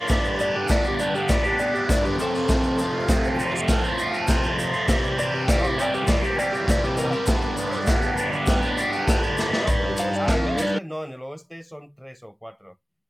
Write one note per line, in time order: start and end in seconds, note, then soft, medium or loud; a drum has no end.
0.07 0.65 G2 loud
0.07 0.67 D3 medium
0.07 0.35 G3 loud
0.07 0.37 B3 loud
0.07 0.39 D4 loud
0.07 kick loud
0.07 snare loud
0.07 crash medium
0.07 shaker medium
0.12 0.40 G4 loud
0.24 shaker soft
0.37 0.55 G3 medium
0.37 0.53 B3 medium
0.37 0.52 D4 medium
0.37 shaker medium
0.41 0.50 G4 medium
0.41 0.54 D5 medium
0.51 0.68 B3 medium
0.51 0.69 D4 medium
0.51 0.69 G4 medium
0.56 0.67 G3 medium
0.56 0.69 G4 medium
0.66 1.27 G2 loud
0.66 1.28 D3 loud
0.66 0.97 G3 loud
0.66 0.98 B3 medium
0.66 1.00 D4 loud
0.66 kick loud
0.66 crash medium
0.66 shaker loud
0.71 1.02 G4 loud
0.71 0.85 D5 loud
0.71 snare loud
0.84 shaker soft
0.88 1.01 G4 medium
0.99 1.16 G3 medium
0.99 1.15 B3 medium
0.99 1.13 D4 medium
0.99 1.14 D5 loud
0.99 shaker medium
1.03 1.12 G4 medium
1.13 1.46 G3 medium
1.13 1.45 B3 medium
1.13 1.43 D4 medium
1.13 1.42 G4 medium
1.13 1.29 G4 medium
1.13 shaker soft
1.29 1.43 D5 medium
1.29 kick loud
1.29 snare loud
1.29 crash medium
1.29 shaker medium
1.43 1.59 B3 medium
1.43 1.60 D4 medium
1.43 1.62 G4 medium
1.43 1.59 G4 medium
1.43 shaker soft
1.47 1.57 G3 medium
1.58 1.76 G3 medium
1.58 1.75 B3 medium
1.58 1.73 D4 medium
1.58 1.74 D5 medium
1.58 shaker medium
1.63 1.71 G4 loud
1.72 1.90 D4 medium
1.72 1.91 G4 medium
1.72 1.88 G4 medium
1.72 shaker soft
1.76 1.89 G3 medium
1.76 1.90 B3 medium
1.88 2.16 G2 loud
1.88 2.17 D3 medium
1.88 2.07 G3 loud
1.88 2.05 B3 loud
1.88 2.04 D4 loud
1.88 2.04 D5 medium
1.88 kick loud
1.88 snare loud
1.88 crash medium
1.88 shaker loud
1.92 2.02 G4 loud
2.04 2.18 B3 medium
2.04 2.18 D4 medium
2.04 2.17 G4 medium
2.04 2.19 G4 medium
2.04 shaker soft
2.08 2.19 G3 medium
2.18 2.46 F2 medium
2.18 2.48 C3 loud
2.18 2.36 F3 loud
2.18 2.35 A3 loud
2.18 3.36 A4 medium
2.18 shaker medium
2.22 2.34 C4 loud
2.22 2.32 F4 loud
2.33 2.50 A3 medium
2.33 2.51 C4 medium
2.33 2.52 F4 medium
2.33 shaker soft
2.37 2.49 F3 medium
2.48 3.07 F2 loud
2.48 3.08 C3 loud
2.48 2.77 F3 medium
2.48 2.79 A3 loud
2.48 kick loud
2.48 snare loud
2.48 crash medium
2.48 shaker medium
2.52 2.82 C4 loud
2.52 2.82 F4 loud
2.63 shaker soft
2.78 2.97 F3 medium
2.78 2.95 A3 medium
2.78 2.94 C4 medium
2.78 shaker medium
2.83 2.92 F4 medium
2.93 3.10 A3 medium
2.93 3.11 C4 medium
2.93 3.12 F4 medium
2.98 3.09 F3 medium
3.08 3.68 F2 medium
3.08 3.69 C3 loud
3.08 3.37 F3 loud
3.08 3.39 A3 loud
3.08 3.41 C4 loud
3.08 kick loud
3.08 snare loud
3.08 crash medium
3.08 shaker loud
3.13 3.42 F4 loud
3.24 shaker soft
3.38 3.57 F3 medium
3.38 3.56 A3 medium
3.38 3.54 C4 medium
3.38 shaker medium
3.43 3.53 F4 medium
3.54 3.84 A3 medium
3.54 3.83 C4 medium
3.54 3.82 F4 medium
3.54 shaker soft
3.59 3.86 F3 medium
3.68 kick loud
3.68 snare loud
3.68 crash medium
3.68 shaker loud
3.83 3.98 A3 medium
3.83 3.99 C4 medium
3.83 4.01 F4 medium
3.83 shaker soft
3.87 3.96 F3 medium
3.97 4.16 F3 medium
3.97 4.14 A3 medium
3.97 4.13 C4 medium
3.97 shaker medium
4.02 4.12 F4 medium
4.13 4.29 A3 medium
4.13 4.29 C4 medium
4.13 4.31 F4 medium
4.13 shaker soft
4.17 4.28 F3 medium
4.27 4.72 F2 loud
4.27 4.73 C3 medium
4.27 4.45 F3 loud
4.27 4.44 A3 loud
4.27 4.43 C4 loud
4.27 kick loud
4.27 snare loud
4.27 crash medium
4.27 shaker loud
4.32 4.41 F4 loud
4.42 4.74 A3 medium
4.42 4.72 C4 medium
4.42 4.71 F4 medium
4.42 shaker soft
4.46 4.75 F3 medium
4.59 shaker medium
4.72 4.87 A3 medium
4.72 4.86 C4 medium
4.72 4.85 F4 medium
4.72 shaker soft
4.76 4.88 F3 medium
4.87 5.45 C3 loud
4.87 5.15 E3 loud
4.87 5.18 G3 loud
4.87 5.19 C4 loud
4.87 kick loud
4.87 snare loud
4.87 crash medium
4.87 shaker medium
4.91 5.21 G4 loud
5.04 shaker soft
5.17 5.47 E3 medium
5.17 5.35 G3 medium
5.17 5.33 C4 medium
5.17 5.33 D5 medium
5.17 shaker medium
5.21 5.32 G4 medium
5.32 5.49 G3 medium
5.32 5.49 C4 medium
5.32 5.50 G4 medium
5.32 5.48 G4 medium
5.47 6.07 C3 medium
5.47 5.75 E3 loud
5.47 5.77 G3 loud
5.47 5.78 C4 loud
5.47 5.63 D5 medium
5.47 kick loud
5.47 snare loud
5.47 crash medium
5.47 shaker loud
5.51 5.80 G4 loud
5.64 5.78 G4 medium
5.64 shaker soft
5.76 6.22 E3 medium
5.76 5.95 G3 medium
5.76 5.92 C4 medium
5.76 5.92 D5 medium
5.76 shaker medium
5.80 5.90 G4 loud
5.91 6.23 C4 medium
5.91 6.21 G4 medium
5.91 6.08 G4 medium
5.91 shaker soft
5.95 6.25 G3 medium
6.07 6.22 D5 medium
6.07 kick loud
6.07 snare loud
6.07 crash medium
6.07 shaker loud
6.21 6.38 C4 medium
6.21 6.40 G4 medium
6.21 6.37 G4 loud
6.21 shaker soft
6.26 6.38 G3 medium
6.37 6.67 E3 medium
6.37 6.55 G3 medium
6.37 6.52 C4 loud
6.37 6.53 D5 loud
6.37 shaker medium
6.41 6.51 G4 medium
6.51 6.69 C4 medium
6.51 6.70 G4 medium
6.51 6.67 G4 loud
6.51 shaker soft
6.56 6.69 G3 medium
6.67 7.12 C3 loud
6.67 7.13 E3 loud
6.67 6.85 G3 loud
6.67 6.82 C4 loud
6.67 6.83 D5 medium
6.67 kick loud
6.67 snare loud
6.67 crash medium
6.67 shaker loud
6.71 6.81 G4 loud
6.81 7.12 C4 medium
6.81 7.10 G4 medium
6.81 6.98 G4 medium
6.81 shaker soft
6.85 7.15 G3 medium
6.97 7.27 A#4 loud
6.97 shaker medium
7.11 7.26 C4 medium
7.11 7.30 G4 medium
7.11 shaker soft
7.15 7.28 G3 medium
7.26 7.84 G2 medium
7.26 7.85 D3 medium
7.26 7.55 G3 loud
7.26 7.57 B3 medium
7.26 7.58 D4 loud
7.26 kick loud
7.26 snare loud
7.26 crash medium
7.26 shaker loud
7.31 7.59 G4 loud
7.42 shaker soft
7.56 7.74 G3 medium
7.56 7.73 B3 medium
7.56 7.72 D4 medium
7.56 7.69 G4 medium
7.56 shaker medium
7.71 7.88 B3 medium
7.71 7.88 D4 medium
7.71 7.89 G4 medium
7.71 shaker soft
7.75 7.86 G3 medium
7.85 8.46 G2 loud
7.85 8.47 D3 medium
7.85 8.14 G3 medium
7.85 8.17 B3 medium
7.85 8.18 D4 loud
7.85 kick loud
7.85 snare loud
7.85 crash medium
7.85 shaker loud
7.90 8.19 G4 loud
8.02 shaker soft
8.16 8.34 G3 medium
8.16 8.33 B3 medium
8.16 8.31 D4 medium
8.16 shaker medium
8.20 8.29 G4 loud
8.31 8.64 B3 medium
8.31 8.62 D4 medium
8.31 8.60 G4 medium
8.31 shaker soft
8.35 8.65 G3 medium
8.46 kick loud
8.46 snare loud
8.46 crash medium
8.46 shaker loud
8.61 8.77 B3 medium
8.61 8.78 D4 medium
8.61 8.79 G4 medium
8.61 shaker soft
8.66 8.75 G3 medium
8.76 8.94 G3 medium
8.76 8.93 B3 medium
8.76 8.92 D4 medium
8.76 8.90 G4 medium
8.76 shaker medium
8.91 9.07 B3 medium
8.91 9.08 D4 medium
8.91 9.09 G4 medium
8.91 shaker soft
8.96 9.06 G3 medium
9.05 9.52 G2 medium
9.05 9.52 D3 loud
9.05 9.24 G3 loud
9.05 9.23 B3 loud
9.05 9.22 D4 loud
9.05 kick loud
9.05 snare loud
9.05 crash medium
9.05 shaker medium
9.10 9.20 G4 loud
9.21 9.53 B3 medium
9.21 9.51 D4 medium
9.21 9.49 G4 medium
9.21 shaker soft
9.25 9.54 G3 medium
9.38 snare medium
9.38 shaker medium
9.50 9.67 B3 medium
9.50 9.66 D4 medium
9.50 9.65 G4 medium
9.50 snare medium
9.50 shaker soft
9.55 9.66 G3 medium
9.66 10.26 G2 medium
9.66 10.27 G3 loud
9.66 kick loud
9.66 ride loud
9.66 shaker medium
9.97 10.13 F5 loud
9.97 ride medium
9.97 shaker loud
10.13 10.29 D5 medium
10.13 shaker soft
10.26 10.56 F2 medium
10.26 10.57 F3 medium
10.26 kick loud
10.26 snare loud
10.26 ride loud
10.26 shaker medium
10.30 10.44 A#4 medium
10.46 10.59 F5 medium
10.56 10.79 G2 loud
10.56 10.79 G3 loud
10.56 ride medium
10.56 shaker medium
10.62 10.75 D5 medium
10.74 10.79 A#4 medium